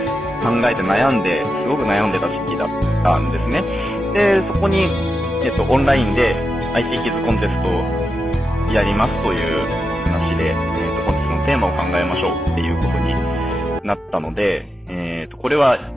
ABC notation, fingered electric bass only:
X:1
M:4/4
L:1/8
Q:1/4=87
K:A
V:1 name="Fingered electric bass" clef=bass
z8 | A,,,4- A,,, E,,3 | E,,,4- E,,, B,,,3 | E,,,4- E,,, E,,3 |
D,,4 E,, B,,,3 |]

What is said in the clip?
考えて悩んで、すごく悩んでた時期だったんですね。で、そこに、えっと、オンラインで IT キッズコンテストを やりますという話で、えっと、コンテストのテーマを考えましょうっていうことになったので、えっと、これは